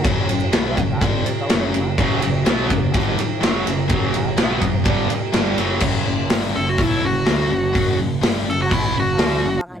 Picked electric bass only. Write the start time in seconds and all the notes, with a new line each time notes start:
0.04 F#1
0.30 F#1
0.55 B1
0.77 F#1
1.02 G1
1.29 muted picked electric bass stroke
1.52 F#1
1.75 F#1
1.98 F#1
2.23 F#1
2.46 B1
2.70 F#1
2.94 G1
3.43 F#1
3.67 F#1
3.90 F#1
4.14 F#1
4.37 B1
4.62 F#1
4.86 G1
5.11 muted picked electric bass stroke
5.34 G1
5.57 F#1
5.81 F#1
6.07 F#1
6.31 G1
6.56 F#1
6.79 B1
7.04 F#1
7.28 D2
7.52 F#1
7.75 F#1
8.01 F#1
8.25 G1
8.48 F#1
8.71 B1
8.95 F#1
9.19 D2
9.44 F#1